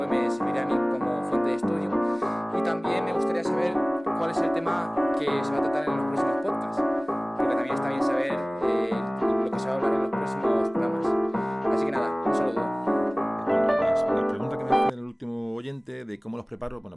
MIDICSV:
0, 0, Header, 1, 2, 480
1, 0, Start_track
1, 0, Tempo, 304105
1, 1599, Time_signature, 4, 2, 24, 8
1, 23512, End_track
2, 0, Start_track
2, 0, Title_t, "Grand piano"
2, 0, Program_c, 0, 0
2, 155, Note_on_c, 0, 58, 53
2, 159, Note_on_c, 0, 60, 49
2, 162, Note_on_c, 0, 62, 47
2, 170, Note_on_c, 0, 65, 58
2, 464, Note_off_c, 0, 58, 0
2, 467, Note_off_c, 0, 60, 0
2, 468, Note_off_c, 0, 62, 0
2, 472, Note_off_c, 0, 65, 0
2, 633, Note_on_c, 0, 31, 66
2, 1046, Note_off_c, 0, 31, 0
2, 1106, Note_on_c, 0, 58, 55
2, 1110, Note_on_c, 0, 60, 51
2, 1112, Note_on_c, 0, 62, 44
2, 1115, Note_on_c, 0, 65, 59
2, 1419, Note_off_c, 0, 58, 0
2, 1421, Note_off_c, 0, 60, 0
2, 1422, Note_off_c, 0, 62, 0
2, 1424, Note_off_c, 0, 65, 0
2, 1588, Note_on_c, 0, 31, 62
2, 2003, Note_off_c, 0, 31, 0
2, 2079, Note_on_c, 0, 58, 48
2, 2083, Note_on_c, 0, 60, 47
2, 2087, Note_on_c, 0, 62, 48
2, 2099, Note_on_c, 0, 65, 60
2, 2385, Note_off_c, 0, 58, 0
2, 2387, Note_off_c, 0, 60, 0
2, 2389, Note_off_c, 0, 62, 0
2, 2395, Note_off_c, 0, 65, 0
2, 2570, Note_on_c, 0, 43, 62
2, 2577, Note_on_c, 0, 31, 58
2, 2974, Note_off_c, 0, 43, 0
2, 2977, Note_off_c, 0, 31, 0
2, 3025, Note_on_c, 0, 58, 52
2, 3027, Note_on_c, 0, 60, 45
2, 3039, Note_on_c, 0, 62, 50
2, 3043, Note_on_c, 0, 65, 56
2, 3337, Note_off_c, 0, 58, 0
2, 3338, Note_off_c, 0, 60, 0
2, 3344, Note_off_c, 0, 62, 0
2, 3346, Note_off_c, 0, 65, 0
2, 3503, Note_on_c, 0, 33, 61
2, 3918, Note_off_c, 0, 33, 0
2, 3987, Note_on_c, 0, 57, 49
2, 3992, Note_on_c, 0, 61, 46
2, 4006, Note_on_c, 0, 67, 56
2, 4297, Note_off_c, 0, 57, 0
2, 4299, Note_off_c, 0, 61, 0
2, 4306, Note_off_c, 0, 67, 0
2, 4489, Note_on_c, 0, 28, 61
2, 4489, Note_on_c, 0, 40, 65
2, 4891, Note_off_c, 0, 28, 0
2, 4891, Note_off_c, 0, 40, 0
2, 4961, Note_on_c, 0, 57, 50
2, 4970, Note_on_c, 0, 61, 45
2, 4974, Note_on_c, 0, 67, 58
2, 5263, Note_off_c, 0, 57, 0
2, 5267, Note_off_c, 0, 61, 0
2, 5269, Note_off_c, 0, 67, 0
2, 5444, Note_on_c, 0, 54, 62
2, 5446, Note_on_c, 0, 38, 59
2, 5848, Note_off_c, 0, 54, 0
2, 5849, Note_off_c, 0, 38, 0
2, 5913, Note_on_c, 0, 61, 53
2, 5915, Note_on_c, 0, 62, 50
2, 5923, Note_on_c, 0, 64, 47
2, 5923, Note_on_c, 0, 66, 58
2, 6218, Note_off_c, 0, 61, 0
2, 6219, Note_off_c, 0, 62, 0
2, 6223, Note_off_c, 0, 64, 0
2, 6223, Note_off_c, 0, 66, 0
2, 6414, Note_on_c, 0, 33, 60
2, 6812, Note_off_c, 0, 33, 0
2, 6872, Note_on_c, 0, 61, 52
2, 6887, Note_on_c, 0, 66, 56
2, 6888, Note_on_c, 0, 62, 44
2, 6888, Note_on_c, 0, 64, 52
2, 7177, Note_off_c, 0, 61, 0
2, 7184, Note_off_c, 0, 62, 0
2, 7184, Note_off_c, 0, 66, 0
2, 7185, Note_off_c, 0, 64, 0
2, 7360, Note_on_c, 0, 33, 63
2, 7764, Note_off_c, 0, 33, 0
2, 7833, Note_on_c, 0, 61, 55
2, 7836, Note_on_c, 0, 62, 53
2, 7845, Note_on_c, 0, 64, 49
2, 7846, Note_on_c, 0, 66, 61
2, 8136, Note_off_c, 0, 61, 0
2, 8138, Note_off_c, 0, 62, 0
2, 8142, Note_off_c, 0, 64, 0
2, 8143, Note_off_c, 0, 66, 0
2, 8321, Note_on_c, 0, 33, 64
2, 8322, Note_on_c, 0, 49, 65
2, 8724, Note_off_c, 0, 33, 0
2, 8724, Note_off_c, 0, 49, 0
2, 8790, Note_on_c, 0, 61, 55
2, 8790, Note_on_c, 0, 62, 45
2, 8795, Note_on_c, 0, 64, 49
2, 8803, Note_on_c, 0, 66, 59
2, 9094, Note_off_c, 0, 61, 0
2, 9094, Note_off_c, 0, 62, 0
2, 9097, Note_off_c, 0, 64, 0
2, 9100, Note_off_c, 0, 66, 0
2, 9264, Note_on_c, 0, 49, 65
2, 9271, Note_on_c, 0, 33, 60
2, 9674, Note_off_c, 0, 49, 0
2, 9678, Note_off_c, 0, 33, 0
2, 9742, Note_on_c, 0, 61, 57
2, 9742, Note_on_c, 0, 62, 52
2, 9752, Note_on_c, 0, 64, 47
2, 9752, Note_on_c, 0, 66, 62
2, 10049, Note_off_c, 0, 61, 0
2, 10049, Note_off_c, 0, 62, 0
2, 10054, Note_off_c, 0, 64, 0
2, 10054, Note_off_c, 0, 66, 0
2, 10230, Note_on_c, 0, 33, 63
2, 10637, Note_off_c, 0, 33, 0
2, 10687, Note_on_c, 0, 61, 54
2, 10689, Note_on_c, 0, 62, 52
2, 10693, Note_on_c, 0, 64, 55
2, 10707, Note_on_c, 0, 66, 61
2, 11001, Note_off_c, 0, 61, 0
2, 11003, Note_off_c, 0, 62, 0
2, 11004, Note_off_c, 0, 64, 0
2, 11011, Note_off_c, 0, 66, 0
2, 11181, Note_on_c, 0, 33, 59
2, 11592, Note_off_c, 0, 33, 0
2, 11657, Note_on_c, 0, 61, 54
2, 11661, Note_on_c, 0, 62, 51
2, 11665, Note_on_c, 0, 64, 50
2, 11667, Note_on_c, 0, 66, 61
2, 11966, Note_off_c, 0, 61, 0
2, 11968, Note_off_c, 0, 62, 0
2, 11970, Note_off_c, 0, 64, 0
2, 11971, Note_off_c, 0, 66, 0
2, 12145, Note_on_c, 0, 49, 65
2, 12150, Note_on_c, 0, 33, 60
2, 12554, Note_off_c, 0, 49, 0
2, 12557, Note_off_c, 0, 33, 0
2, 12613, Note_on_c, 0, 61, 52
2, 12625, Note_on_c, 0, 64, 45
2, 12625, Note_on_c, 0, 66, 54
2, 12627, Note_on_c, 0, 62, 48
2, 12924, Note_off_c, 0, 61, 0
2, 12930, Note_off_c, 0, 64, 0
2, 12930, Note_off_c, 0, 66, 0
2, 12931, Note_off_c, 0, 62, 0
2, 13098, Note_on_c, 0, 41, 64
2, 13510, Note_off_c, 0, 41, 0
2, 13589, Note_on_c, 0, 57, 55
2, 13601, Note_on_c, 0, 64, 49
2, 13603, Note_on_c, 0, 65, 45
2, 13610, Note_on_c, 0, 67, 60
2, 13892, Note_off_c, 0, 57, 0
2, 13898, Note_off_c, 0, 64, 0
2, 13899, Note_off_c, 0, 65, 0
2, 13903, Note_off_c, 0, 67, 0
2, 14070, Note_on_c, 0, 36, 65
2, 14477, Note_off_c, 0, 36, 0
2, 14540, Note_on_c, 0, 57, 54
2, 14544, Note_on_c, 0, 65, 48
2, 14545, Note_on_c, 0, 64, 50
2, 14550, Note_on_c, 0, 67, 56
2, 14848, Note_off_c, 0, 57, 0
2, 14850, Note_off_c, 0, 65, 0
2, 14851, Note_off_c, 0, 64, 0
2, 14853, Note_off_c, 0, 67, 0
2, 15035, Note_on_c, 0, 36, 60
2, 15440, Note_off_c, 0, 36, 0
2, 15496, Note_on_c, 0, 57, 57
2, 15496, Note_on_c, 0, 64, 52
2, 15510, Note_on_c, 0, 65, 51
2, 15512, Note_on_c, 0, 67, 58
2, 15807, Note_off_c, 0, 57, 0
2, 15807, Note_off_c, 0, 64, 0
2, 15814, Note_off_c, 0, 65, 0
2, 15815, Note_off_c, 0, 67, 0
2, 15986, Note_on_c, 0, 36, 67
2, 16396, Note_off_c, 0, 36, 0
2, 16466, Note_on_c, 0, 57, 57
2, 16469, Note_on_c, 0, 64, 49
2, 16474, Note_on_c, 0, 67, 59
2, 16480, Note_on_c, 0, 65, 53
2, 16773, Note_off_c, 0, 57, 0
2, 16774, Note_off_c, 0, 64, 0
2, 16777, Note_off_c, 0, 67, 0
2, 16780, Note_off_c, 0, 65, 0
2, 16962, Note_on_c, 0, 52, 64
2, 16966, Note_on_c, 0, 36, 60
2, 17366, Note_off_c, 0, 52, 0
2, 17368, Note_off_c, 0, 36, 0
2, 17428, Note_on_c, 0, 57, 53
2, 17429, Note_on_c, 0, 65, 51
2, 17430, Note_on_c, 0, 64, 49
2, 17436, Note_on_c, 0, 67, 60
2, 17735, Note_off_c, 0, 57, 0
2, 17735, Note_off_c, 0, 64, 0
2, 17735, Note_off_c, 0, 65, 0
2, 17738, Note_off_c, 0, 67, 0
2, 17900, Note_on_c, 0, 36, 67
2, 18315, Note_off_c, 0, 36, 0
2, 18374, Note_on_c, 0, 57, 53
2, 18377, Note_on_c, 0, 64, 48
2, 18386, Note_on_c, 0, 65, 46
2, 18390, Note_on_c, 0, 67, 61
2, 18688, Note_off_c, 0, 57, 0
2, 18690, Note_off_c, 0, 64, 0
2, 18694, Note_off_c, 0, 65, 0
2, 18696, Note_off_c, 0, 67, 0
2, 18866, Note_on_c, 0, 40, 64
2, 19279, Note_off_c, 0, 40, 0
2, 19336, Note_on_c, 0, 56, 56
2, 19341, Note_on_c, 0, 62, 48
2, 19343, Note_on_c, 0, 61, 49
2, 19345, Note_on_c, 0, 64, 48
2, 19351, Note_on_c, 0, 66, 63
2, 19651, Note_off_c, 0, 56, 0
2, 19653, Note_off_c, 0, 62, 0
2, 19654, Note_off_c, 0, 61, 0
2, 19655, Note_off_c, 0, 64, 0
2, 19658, Note_off_c, 0, 66, 0
2, 19832, Note_on_c, 0, 35, 64
2, 20243, Note_off_c, 0, 35, 0
2, 20308, Note_on_c, 0, 61, 50
2, 20310, Note_on_c, 0, 56, 55
2, 20311, Note_on_c, 0, 62, 51
2, 20317, Note_on_c, 0, 64, 47
2, 20319, Note_on_c, 0, 66, 59
2, 20618, Note_off_c, 0, 61, 0
2, 20619, Note_off_c, 0, 56, 0
2, 20619, Note_off_c, 0, 62, 0
2, 20622, Note_off_c, 0, 64, 0
2, 20623, Note_off_c, 0, 66, 0
2, 20785, Note_on_c, 0, 33, 66
2, 21200, Note_off_c, 0, 33, 0
2, 21256, Note_on_c, 0, 59, 47
2, 21258, Note_on_c, 0, 62, 50
2, 21259, Note_on_c, 0, 57, 53
2, 21269, Note_on_c, 0, 67, 59
2, 21299, Note_on_c, 0, 76, 64
2, 21567, Note_off_c, 0, 76, 0
2, 21573, Note_off_c, 0, 59, 0
2, 21574, Note_off_c, 0, 57, 0
2, 21574, Note_off_c, 0, 62, 0
2, 21580, Note_off_c, 0, 67, 0
2, 21605, Note_on_c, 0, 74, 77
2, 21751, Note_on_c, 0, 28, 65
2, 21771, Note_off_c, 0, 74, 0
2, 21809, Note_on_c, 0, 76, 69
2, 22165, Note_off_c, 0, 28, 0
2, 22226, Note_on_c, 0, 57, 52
2, 22232, Note_on_c, 0, 62, 50
2, 22237, Note_on_c, 0, 59, 46
2, 22246, Note_on_c, 0, 67, 55
2, 22500, Note_off_c, 0, 76, 0
2, 22539, Note_off_c, 0, 57, 0
2, 22542, Note_off_c, 0, 62, 0
2, 22544, Note_off_c, 0, 59, 0
2, 22549, Note_off_c, 0, 67, 0
2, 22721, Note_on_c, 0, 28, 61
2, 23131, Note_off_c, 0, 28, 0
2, 23196, Note_on_c, 0, 57, 54
2, 23197, Note_on_c, 0, 59, 49
2, 23201, Note_on_c, 0, 67, 55
2, 23207, Note_on_c, 0, 62, 49
2, 23236, Note_on_c, 0, 79, 87
2, 23498, Note_off_c, 0, 79, 0
2, 23505, Note_off_c, 0, 57, 0
2, 23506, Note_off_c, 0, 59, 0
2, 23508, Note_off_c, 0, 67, 0
2, 23510, Note_off_c, 0, 62, 0
2, 23512, End_track
0, 0, End_of_file